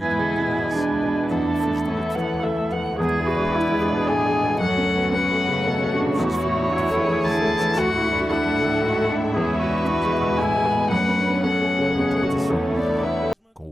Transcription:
0.00 1.27 E2 medium
0.00 1.30 G#3 medium
0.00 0.75 E4 loud
0.00 2.98 E4 medium
0.00 0.21 B4 medium
0.00 0.35 B4 medium
0.00 1.31 B4 medium
0.00 1.26 G#5 medium
0.19 0.63 G#3 medium
0.19 0.46 A4 medium
0.47 0.91 B2 soft
0.47 0.75 G#4 medium
0.73 1.19 G#3 soft
0.73 1.30 D4 medium
0.73 1.32 B4 medium
1.03 1.31 B2 soft
1.30 2.96 E2 medium
1.30 3.00 A3 medium
1.30 1.89 D4 medium
1.30 2.71 A4 medium
1.30 3.00 A4 medium
1.30 1.78 A5 medium
1.60 2.04 A4 soft
1.87 2.33 A3 soft
1.87 2.43 C#4 medium
1.87 2.16 E5 medium
2.15 2.61 E3 soft
2.15 2.45 F#5 medium
2.43 2.88 A3 soft
2.43 2.74 E5 medium
2.72 3.00 E3 soft
2.72 2.99 F#5 medium
2.98 4.57 E2 medium
2.98 4.56 G#3 medium
2.98 4.56 E4 medium
2.98 3.28 G#4 medium
2.98 3.56 G#4 medium
2.98 4.56 D5 medium
3.19 3.47 E4 medium
3.26 3.56 F#4 medium
3.26 4.09 B4 loud
3.36 3.54 D4 medium
3.54 3.83 E4 medium
3.54 3.82 E4 medium
3.54 3.83 E4 medium
3.72 4.01 G#3 medium
3.80 4.59 D4 medium
3.80 4.60 G#4 medium
3.90 4.18 B2 medium
4.07 4.26 A2 medium
4.07 4.60 G#5 loud
4.26 4.54 G#3 medium
4.42 4.60 B2 medium
4.60 6.15 F#2 medium
4.60 9.34 A3 medium
4.60 5.15 C#4 medium
4.60 6.19 F#4 medium
4.60 5.16 A4 medium
4.60 7.77 C#5 medium
4.60 5.12 F#5 loud
4.78 5.06 C#4 medium
4.96 5.13 B3 medium
5.12 5.39 B3 medium
5.12 5.41 C#4 medium
5.12 5.68 B4 medium
5.12 5.91 F#5 loud
5.31 5.59 A3 medium
5.39 5.67 A3 medium
5.48 5.77 C#3 medium
5.66 5.84 B2 medium
5.66 5.94 C#4 medium
5.66 5.95 A4 medium
5.84 6.12 A3 medium
5.93 6.21 D4 medium
5.93 6.74 F#4 medium
6.01 6.19 C#3 medium
6.19 7.73 E2 medium
6.19 6.73 E4 medium
6.19 10.91 E4 medium
6.38 6.66 E4 medium
6.46 7.26 C#5 loud
6.56 6.73 D4 medium
6.72 7.24 E4 medium
6.72 7.01 E4 medium
6.72 6.99 F#4 medium
6.91 7.18 A3 medium
6.98 7.76 G#4 loud
7.08 7.36 E3 medium
7.25 7.43 D3 medium
7.25 7.79 E4 medium
7.25 7.79 A5 loud
7.42 7.70 A3 medium
7.59 7.77 E3 medium
7.77 9.30 D2 medium
7.77 8.04 F#4 medium
7.77 8.31 F#4 medium
7.77 10.91 E5 medium
7.77 8.29 F#5 loud
7.96 8.23 E4 medium
8.03 8.31 E4 medium
8.12 8.30 D4 medium
8.29 8.83 D4 medium
8.29 8.58 E4 medium
8.29 9.34 A4 medium
8.29 9.07 F#5 loud
8.48 8.76 A3 medium
8.66 8.93 A2 medium
8.81 9.00 G#2 medium
8.81 9.10 F#4 medium
9.01 9.28 A3 medium
9.09 9.35 D4 medium
9.19 9.35 A2 medium
9.34 10.88 E2 medium
9.34 10.91 G#3 medium
9.34 9.86 C#4 medium
9.34 9.59 G#4 medium
9.53 9.79 E4 medium
9.59 10.40 F#4 medium
9.59 10.38 B4 loud
9.70 9.86 D4 medium
9.84 10.90 B3 medium
9.84 10.14 E4 medium
10.05 10.32 G#3 medium
10.21 10.49 B2 medium
10.37 10.56 A2 medium
10.37 10.67 E4 medium
10.37 10.90 G#5 loud
10.56 10.84 G#3 medium
10.65 11.45 B4 medium
10.74 10.91 B2 medium
10.91 12.45 F#2 medium
10.91 11.19 A3 medium
10.91 13.33 A3 medium
10.91 12.50 C#4 medium
10.91 13.33 C#5 medium
10.91 11.42 F#5 loud
11.08 11.36 C#4 medium
11.18 11.46 D4 medium
11.27 11.44 B3 medium
11.43 11.72 C#4 medium
11.43 12.00 C#4 medium
11.43 11.96 A4 medium
11.43 12.21 F#5 loud
11.62 11.89 A3 medium
11.79 12.07 C#3 medium
11.96 12.13 B2 medium
11.96 12.25 B3 medium
11.96 12.24 G#4 medium
12.14 12.42 A3 medium
12.22 12.52 A3 medium
12.22 12.51 F#4 medium
12.32 12.50 C#3 medium
12.49 13.33 E2 medium
12.49 12.79 C#4 medium
12.49 13.33 E4 medium
12.49 13.05 A4 medium
12.68 12.96 E4 medium
12.76 13.33 B3 medium
12.76 13.05 D5 medium
12.87 13.04 D4 soft
13.03 13.32 E4 medium
13.03 13.33 B4 medium
13.03 13.33 E5 medium
13.22 13.33 A3 medium

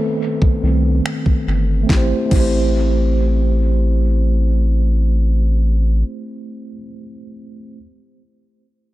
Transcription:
0.00 0.62 D#3 medium
0.00 0.64 A3 medium
0.00 1.91 B3 medium
0.00 0.63 C4 medium
0.00 1.43 A4 medium
0.00 1.91 B4 medium
0.00 downlifter medium
0.42 kick medium
0.63 1.01 C2 medium
0.63 1.01 D#3 soft
0.63 1.01 A3 soft
0.63 1.02 C4 soft
1.06 finger snap loud
1.26 kick medium
1.47 1.85 G1 medium
1.83 2.09 A3 medium
1.83 2.11 C4 medium
1.89 2.13 A1 loud
1.89 2.13 E4 medium
1.89 kick loud
1.89 snare medium
1.94 2.15 G4 medium
1.94 2.17 C5 medium
2.26 6.70 A3 medium
2.26 6.72 C4 medium
2.31 6.03 A1 medium
2.31 6.74 E4 medium
2.31 kick loud
2.31 crash medium
2.36 6.75 G4 medium
2.36 6.77 C5 medium

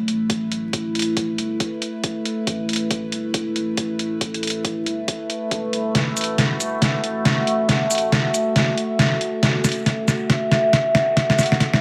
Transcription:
0.00 11.80 A3 medium
0.00 5.91 E4 medium
0.00 5.94 B4 medium
0.08 1.37 A1 medium
0.08 closed hi-hat soft
0.30 kick medium
0.30 closed hi-hat medium
0.52 closed hi-hat soft
0.73 kick loud
0.73 closed hi-hat medium
0.95 closed hi-hat soft
0.99 closed hi-hat medium
1.02 closed hi-hat medium
1.17 kick medium
1.17 closed hi-hat medium
1.38 1.59 G1 medium
1.38 closed hi-hat soft
1.60 kick loud
1.60 closed hi-hat medium
1.82 closed hi-hat soft
2.04 kick loud
2.04 closed hi-hat medium
2.25 closed hi-hat medium
2.47 3.11 A1 loud
2.47 kick loud
2.47 closed hi-hat medium
2.69 closed hi-hat soft
2.73 closed hi-hat medium
2.76 closed hi-hat medium
2.91 kick loud
2.91 closed hi-hat medium
3.12 3.33 G1 medium
3.12 closed hi-hat medium
3.34 3.57 E1 medium
3.34 kick loud
3.34 closed hi-hat medium
3.56 4.85 A1 medium
3.56 closed hi-hat soft
3.77 kick loud
3.77 closed hi-hat medium
3.99 closed hi-hat medium
4.21 kick medium
4.21 closed hi-hat medium
4.34 closed hi-hat soft
4.43 closed hi-hat soft
4.47 closed hi-hat medium
4.50 closed hi-hat medium
4.65 kick loud
4.65 closed hi-hat medium
4.86 5.07 G1 medium
4.86 closed hi-hat medium
5.08 kick loud
5.08 closed hi-hat medium
5.30 closed hi-hat soft
5.51 5.72 E1 loud
5.51 kick loud
5.51 closed hi-hat medium
5.73 5.94 G1 medium
5.73 closed hi-hat soft
5.95 6.59 A1 loud
5.95 11.80 F#4 medium
5.95 11.80 E5 medium
5.95 kick loud
5.95 snare medium
5.95 closed hi-hat medium
6.17 closed hi-hat soft
6.17 shaker medium
6.21 closed hi-hat medium
6.24 closed hi-hat medium
6.38 kick loud
6.38 snare soft
6.38 closed hi-hat medium
6.60 6.81 G1 medium
6.60 closed hi-hat medium
6.60 shaker medium
6.82 7.05 E1 medium
6.82 kick loud
6.82 snare medium
6.82 closed hi-hat medium
7.04 8.33 A1 medium
7.04 closed hi-hat soft
7.25 kick loud
7.25 snare medium
7.25 closed hi-hat medium
7.47 closed hi-hat soft
7.69 kick loud
7.69 snare medium
7.69 closed hi-hat medium
7.91 closed hi-hat soft
7.91 shaker medium
7.95 closed hi-hat medium
7.98 closed hi-hat medium
8.12 kick loud
8.12 snare medium
8.12 closed hi-hat medium
8.34 8.54 G1 medium
8.34 closed hi-hat medium
8.34 shaker medium
8.56 kick loud
8.56 snare medium
8.56 closed hi-hat medium
8.78 closed hi-hat soft
8.99 kick loud
8.99 snare medium
8.99 closed hi-hat medium
9.21 closed hi-hat medium
9.43 10.07 A1 loud
9.43 kick loud
9.43 snare medium
9.43 closed hi-hat medium
9.64 snare medium
9.64 closed hi-hat soft
9.64 shaker medium
9.69 closed hi-hat medium
9.72 closed hi-hat medium
9.86 kick loud
9.86 snare medium
9.86 closed hi-hat medium
10.08 10.28 G1 medium
10.08 snare medium
10.08 closed hi-hat medium
10.08 shaker medium
10.30 10.53 E1 medium
10.30 kick loud
10.30 snare medium
10.30 closed hi-hat medium
10.51 11.80 A1 medium
10.51 snare medium
10.51 closed hi-hat medium
10.73 kick loud
10.73 snare medium
10.73 closed hi-hat medium
10.95 snare medium
10.95 closed hi-hat medium
11.17 kick loud
11.17 snare medium
11.17 closed hi-hat medium
11.30 snare medium
11.30 closed hi-hat soft
11.39 snare medium
11.39 closed hi-hat medium
11.39 shaker medium
11.43 closed hi-hat medium
11.46 closed hi-hat medium
11.52 snare medium
11.60 kick loud
11.60 snare medium
11.60 closed hi-hat medium
11.73 snare medium

